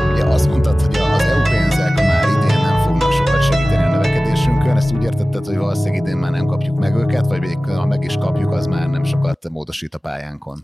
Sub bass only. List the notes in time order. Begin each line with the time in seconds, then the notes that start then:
Already playing: A1
0.27 D2
0.53 D2
0.91 A1
1.18 A1
1.96 A1
2.09 E2
2.22 A2
2.75 A1
3.26 A1
4.04 E1
4.43 A1
4.82 E1
4.95 E1